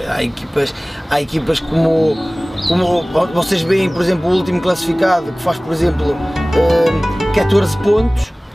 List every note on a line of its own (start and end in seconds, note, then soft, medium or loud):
1.42 1.77 D3 soft
1.60 1.77 C#4 soft
1.60 1.78 D4 soft
1.60 1.79 F#4 soft
1.79 2.08 C#4 soft
1.79 2.09 D4 soft
1.79 2.09 F#4 soft
1.96 2.32 A2 soft
2.15 2.34 C#4 soft
2.15 2.34 D4 soft
2.15 2.35 F#4 soft
2.35 2.49 C#4 soft
2.35 2.49 D4 soft
2.35 2.50 F#4 soft
2.54 2.88 G2 medium
2.72 2.89 B3 soft
2.72 2.90 D4 soft
2.72 2.90 G4 soft
2.90 3.19 B3 soft
2.90 3.19 D4 soft
2.90 3.19 G4 soft
3.07 3.42 D3 soft
3.24 3.40 B3 soft
3.24 3.41 D4 soft
3.24 3.41 G4 soft
3.41 3.56 B3 soft
3.41 3.57 D4 soft
3.41 3.57 G4 soft
3.61 3.96 B2 medium
3.78 3.96 C#4 soft
3.78 3.97 D4 soft
3.78 3.97 B4 soft
3.97 4.26 C#4 soft
3.97 4.26 D4 soft
3.97 4.26 B4 soft
4.15 4.50 F#2 medium
4.33 4.51 C#4 soft
4.33 4.51 D4 soft
4.33 4.51 B4 soft
4.52 4.66 C#4 soft
4.52 4.66 D4 soft
4.52 4.66 B4 soft
4.69 5.05 E3 medium
4.89 5.07 E4 soft
4.89 5.06 F#4 soft
4.89 5.07 G4 soft
5.07 5.37 E4 soft
5.07 5.37 F#4 soft
5.07 5.37 G4 soft
5.25 5.61 B2 soft
5.44 5.62 E4 soft
5.44 5.62 F#4 soft
5.44 5.64 G4 soft
5.64 5.78 E4 soft
5.64 5.78 F#4 soft
5.64 5.79 G4 soft
5.80 6.04 D2 medium
5.80 6.17 D3 medium
6.00 6.18 C#4 soft
6.00 6.18 D4 soft
6.00 6.18 F#4 soft
6.18 6.29 D2 medium
6.18 6.48 C#4 soft
6.18 6.48 D4 soft
6.18 6.48 F#4 soft
6.36 6.71 D2 medium
6.36 6.72 A3 medium
6.36 7.43 F#4 medium
6.53 6.72 C#4 soft
6.53 6.71 D4 soft
6.53 6.73 F#4 soft
6.53 7.20 A4 medium
6.70 6.87 C#4 soft
6.70 6.87 D4 soft
6.70 6.92 D5 medium
6.74 6.88 F#4 soft
6.86 7.12 G1 medium
6.86 8.24 C#5 medium
6.91 7.25 G3 medium
7.03 8.24 B4 medium
7.09 7.25 D4 soft
7.09 7.25 G4 soft
7.09 7.25 B4 soft
7.20 8.24 A4 medium
7.25 7.37 G1 medium
7.25 7.55 D4 soft
7.25 7.55 G4 soft
7.25 7.55 B4 soft
7.37 8.24 G4 medium
7.42 7.78 G1 medium
7.42 7.79 D3 medium
7.62 7.78 D4 soft
7.62 7.78 G4 soft
7.62 7.79 B4 soft
7.79 7.94 D4 soft
7.79 7.94 G4 soft
7.79 7.94 B4 soft
7.97 8.21 B1 medium
7.97 8.24 B3 medium
8.16 8.24 B4 soft
8.16 8.24 C#5 soft
8.16 8.24 D5 soft